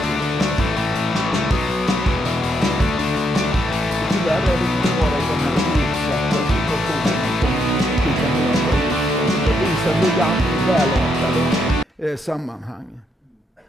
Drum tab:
HH |oooooo--|oooooooo|oooooooo|oooooooo|
SD |--o---oo|--o---o-|--o---o-|--o---o-|
BD |---o----|o--o---o|---o----|o--o---o|

HH |oooooooo|oooooooo|oooooooo|oooooooo|
SD |--o---o-|--o---o-|--o---o-|--o---o-|
BD |---o----|o--o---o|---o----|o--o---o|